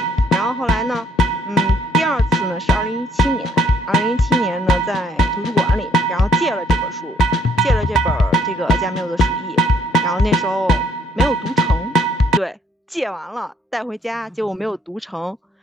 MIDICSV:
0, 0, Header, 1, 2, 480
1, 0, Start_track
1, 0, Tempo, 500835
1, 173, Time_signature, 4, 2, 24, 8
1, 11857, End_track
2, 0, Start_track
2, 0, Title_t, "Drums"
2, 175, Note_on_c, 9, 36, 79
2, 271, Note_off_c, 9, 36, 0
2, 300, Note_on_c, 9, 38, 63
2, 310, Note_on_c, 9, 68, 51
2, 396, Note_off_c, 9, 38, 0
2, 406, Note_off_c, 9, 68, 0
2, 659, Note_on_c, 9, 36, 81
2, 660, Note_on_c, 9, 38, 64
2, 660, Note_on_c, 9, 68, 52
2, 754, Note_off_c, 9, 36, 0
2, 756, Note_off_c, 9, 38, 0
2, 756, Note_off_c, 9, 68, 0
2, 905, Note_on_c, 9, 38, 22
2, 1000, Note_off_c, 9, 38, 0
2, 1138, Note_on_c, 9, 38, 64
2, 1140, Note_on_c, 9, 36, 85
2, 1149, Note_on_c, 9, 68, 57
2, 1234, Note_off_c, 9, 38, 0
2, 1236, Note_off_c, 9, 36, 0
2, 1244, Note_off_c, 9, 68, 0
2, 1503, Note_on_c, 9, 38, 67
2, 1506, Note_on_c, 9, 68, 58
2, 1599, Note_off_c, 9, 38, 0
2, 1602, Note_off_c, 9, 68, 0
2, 1622, Note_on_c, 9, 36, 84
2, 1718, Note_off_c, 9, 36, 0
2, 1867, Note_on_c, 9, 38, 59
2, 1868, Note_on_c, 9, 68, 58
2, 1963, Note_off_c, 9, 38, 0
2, 1964, Note_off_c, 9, 68, 0
2, 2102, Note_on_c, 9, 36, 79
2, 2198, Note_off_c, 9, 36, 0
2, 2224, Note_on_c, 9, 68, 52
2, 2226, Note_on_c, 9, 38, 65
2, 2320, Note_off_c, 9, 68, 0
2, 2322, Note_off_c, 9, 38, 0
2, 2577, Note_on_c, 9, 38, 64
2, 2580, Note_on_c, 9, 36, 90
2, 2581, Note_on_c, 9, 68, 61
2, 2673, Note_off_c, 9, 38, 0
2, 2676, Note_off_c, 9, 36, 0
2, 2676, Note_off_c, 9, 68, 0
2, 3059, Note_on_c, 9, 38, 68
2, 3060, Note_on_c, 9, 36, 81
2, 3063, Note_on_c, 9, 68, 55
2, 3154, Note_off_c, 9, 38, 0
2, 3156, Note_off_c, 9, 36, 0
2, 3159, Note_off_c, 9, 68, 0
2, 3303, Note_on_c, 9, 38, 25
2, 3399, Note_off_c, 9, 38, 0
2, 3424, Note_on_c, 9, 38, 58
2, 3428, Note_on_c, 9, 68, 57
2, 3519, Note_off_c, 9, 38, 0
2, 3524, Note_off_c, 9, 68, 0
2, 3536, Note_on_c, 9, 36, 82
2, 3632, Note_off_c, 9, 36, 0
2, 3773, Note_on_c, 9, 38, 60
2, 3780, Note_on_c, 9, 68, 61
2, 3869, Note_off_c, 9, 38, 0
2, 3876, Note_off_c, 9, 68, 0
2, 4016, Note_on_c, 9, 36, 76
2, 4111, Note_off_c, 9, 36, 0
2, 4139, Note_on_c, 9, 38, 61
2, 4142, Note_on_c, 9, 68, 59
2, 4235, Note_off_c, 9, 38, 0
2, 4238, Note_off_c, 9, 68, 0
2, 4491, Note_on_c, 9, 38, 63
2, 4495, Note_on_c, 9, 36, 89
2, 4504, Note_on_c, 9, 68, 57
2, 4587, Note_off_c, 9, 38, 0
2, 4591, Note_off_c, 9, 36, 0
2, 4600, Note_off_c, 9, 68, 0
2, 4736, Note_on_c, 9, 38, 24
2, 4832, Note_off_c, 9, 38, 0
2, 4976, Note_on_c, 9, 36, 89
2, 4976, Note_on_c, 9, 38, 66
2, 4978, Note_on_c, 9, 68, 55
2, 5071, Note_off_c, 9, 36, 0
2, 5072, Note_off_c, 9, 38, 0
2, 5074, Note_off_c, 9, 68, 0
2, 5216, Note_on_c, 9, 38, 29
2, 5312, Note_off_c, 9, 38, 0
2, 5338, Note_on_c, 9, 38, 66
2, 5344, Note_on_c, 9, 68, 55
2, 5433, Note_off_c, 9, 38, 0
2, 5440, Note_off_c, 9, 68, 0
2, 5455, Note_on_c, 9, 36, 87
2, 5551, Note_off_c, 9, 36, 0
2, 5694, Note_on_c, 9, 38, 59
2, 5699, Note_on_c, 9, 68, 67
2, 5789, Note_off_c, 9, 38, 0
2, 5795, Note_off_c, 9, 68, 0
2, 5936, Note_on_c, 9, 36, 89
2, 6032, Note_off_c, 9, 36, 0
2, 6060, Note_on_c, 9, 38, 61
2, 6063, Note_on_c, 9, 68, 61
2, 6156, Note_off_c, 9, 38, 0
2, 6159, Note_off_c, 9, 68, 0
2, 6418, Note_on_c, 9, 36, 91
2, 6421, Note_on_c, 9, 38, 64
2, 6426, Note_on_c, 9, 68, 61
2, 6514, Note_off_c, 9, 36, 0
2, 6517, Note_off_c, 9, 38, 0
2, 6522, Note_off_c, 9, 68, 0
2, 6895, Note_on_c, 9, 38, 39
2, 6899, Note_on_c, 9, 36, 80
2, 6906, Note_on_c, 9, 68, 61
2, 6991, Note_off_c, 9, 38, 0
2, 6995, Note_off_c, 9, 36, 0
2, 7002, Note_off_c, 9, 68, 0
2, 7020, Note_on_c, 9, 38, 42
2, 7116, Note_off_c, 9, 38, 0
2, 7140, Note_on_c, 9, 48, 59
2, 7235, Note_off_c, 9, 48, 0
2, 7262, Note_on_c, 9, 48, 50
2, 7269, Note_on_c, 9, 68, 59
2, 7358, Note_off_c, 9, 48, 0
2, 7365, Note_off_c, 9, 68, 0
2, 7378, Note_on_c, 9, 47, 64
2, 7379, Note_on_c, 9, 36, 85
2, 7474, Note_off_c, 9, 47, 0
2, 7475, Note_off_c, 9, 36, 0
2, 7505, Note_on_c, 9, 45, 54
2, 7600, Note_off_c, 9, 45, 0
2, 7621, Note_on_c, 9, 43, 63
2, 7627, Note_on_c, 9, 68, 68
2, 7717, Note_off_c, 9, 43, 0
2, 7723, Note_off_c, 9, 68, 0
2, 7743, Note_on_c, 9, 43, 66
2, 7839, Note_off_c, 9, 43, 0
2, 7859, Note_on_c, 9, 36, 89
2, 7954, Note_off_c, 9, 36, 0
2, 7981, Note_on_c, 9, 38, 67
2, 7995, Note_on_c, 9, 68, 56
2, 8077, Note_off_c, 9, 38, 0
2, 8091, Note_off_c, 9, 68, 0
2, 8333, Note_on_c, 9, 38, 71
2, 8336, Note_on_c, 9, 36, 78
2, 8343, Note_on_c, 9, 68, 59
2, 8429, Note_off_c, 9, 38, 0
2, 8432, Note_off_c, 9, 36, 0
2, 8438, Note_off_c, 9, 68, 0
2, 8580, Note_on_c, 9, 38, 25
2, 8676, Note_off_c, 9, 38, 0
2, 8811, Note_on_c, 9, 38, 69
2, 8816, Note_on_c, 9, 36, 89
2, 8826, Note_on_c, 9, 68, 55
2, 8907, Note_off_c, 9, 38, 0
2, 8912, Note_off_c, 9, 36, 0
2, 8922, Note_off_c, 9, 68, 0
2, 9178, Note_on_c, 9, 38, 71
2, 9185, Note_on_c, 9, 68, 68
2, 9274, Note_off_c, 9, 38, 0
2, 9280, Note_off_c, 9, 68, 0
2, 9293, Note_on_c, 9, 36, 89
2, 9389, Note_off_c, 9, 36, 0
2, 9531, Note_on_c, 9, 38, 60
2, 9537, Note_on_c, 9, 68, 68
2, 9627, Note_off_c, 9, 38, 0
2, 9632, Note_off_c, 9, 68, 0
2, 9773, Note_on_c, 9, 36, 80
2, 9869, Note_off_c, 9, 36, 0
2, 9892, Note_on_c, 9, 38, 62
2, 9903, Note_on_c, 9, 68, 51
2, 9988, Note_off_c, 9, 38, 0
2, 9999, Note_off_c, 9, 68, 0
2, 10248, Note_on_c, 9, 38, 70
2, 10251, Note_on_c, 9, 68, 60
2, 10252, Note_on_c, 9, 36, 87
2, 10344, Note_off_c, 9, 38, 0
2, 10347, Note_off_c, 9, 68, 0
2, 10348, Note_off_c, 9, 36, 0
2, 10732, Note_on_c, 9, 36, 93
2, 10734, Note_on_c, 9, 38, 69
2, 10739, Note_on_c, 9, 68, 63
2, 10828, Note_off_c, 9, 36, 0
2, 10830, Note_off_c, 9, 38, 0
2, 10835, Note_off_c, 9, 68, 0
2, 10976, Note_on_c, 9, 38, 27
2, 11072, Note_off_c, 9, 38, 0
2, 11097, Note_on_c, 9, 38, 68
2, 11097, Note_on_c, 9, 68, 62
2, 11192, Note_off_c, 9, 68, 0
2, 11193, Note_off_c, 9, 38, 0
2, 11213, Note_on_c, 9, 36, 84
2, 11309, Note_off_c, 9, 36, 0
2, 11457, Note_on_c, 9, 38, 62
2, 11457, Note_on_c, 9, 68, 68
2, 11553, Note_off_c, 9, 38, 0
2, 11553, Note_off_c, 9, 68, 0
2, 11694, Note_on_c, 9, 36, 90
2, 11790, Note_off_c, 9, 36, 0
2, 11817, Note_on_c, 9, 68, 64
2, 11823, Note_on_c, 9, 38, 67
2, 11857, Note_off_c, 9, 38, 0
2, 11857, Note_off_c, 9, 68, 0
2, 11857, End_track
0, 0, End_of_file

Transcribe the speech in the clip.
然后后来呢？嗯，第二次呢是二零一七年，二零一七年呢在图书馆里，然后借了这本书，借了这本这个加缪的《鼠疫》，然后那时候没有读成，对，借完了带回家，结果没有读成，